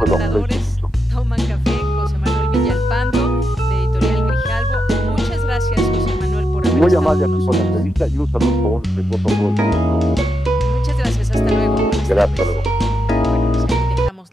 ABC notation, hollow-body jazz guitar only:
X:1
M:4/4
L:1/8
Q:"Swing" 1/4=136
K:F#mix
V:1 name="Hollow-body jazz guitar"
[E,A,D] z6 z | z3 [B,^EA] z2 [B,EA] z | z2 [=A,DG] z3 [A,DG] z | z2 [E,A,D] z3 [E,A,D] z |
z2 [E,A,D] z3 [B,^EA] z | z2 G A G2 c B- | B2 z2 G =A G2 | c A3 z2 A B |]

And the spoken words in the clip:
Libertadores toman café. José Manuel Villalpando, de Editorial Grijalvo. Muchas gracias, José Manuel, por haber Muy estado amable con nosotros. por la entrevista y un saludo, por favor, respetuoso a todo el público. Muchas gracias. Hasta luego. Buenas gracias, tardes. Hasta luego. Bueno, pues ahí dejamos